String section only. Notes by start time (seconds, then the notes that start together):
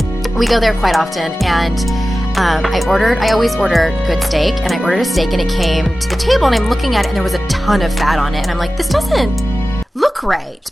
Already playing: D#3 C#4 F#4
1.41 C#3 G#3 B3
5.16 D#3 C#4
8.91 C#3 G#3 B3 F#4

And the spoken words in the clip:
we go there quite often and um, I ordered, I always order good steak and I ordered a steak and it came to the table and I'm looking at it and there was a ton of fat on it. And I'm like, this doesn't look right.